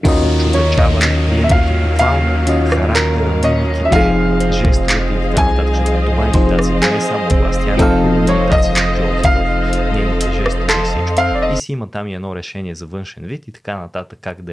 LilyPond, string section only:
\new Staff \with { instrumentName = "String section" } { \time 4/4 \key ees \dorian \tempo 4 = 62 << { <ees ges bes f''>1 | <f c'' ees''>1~ | <f c'' ees''>1 | } \\ { des'1 | aes'1 | a'1 | } >> }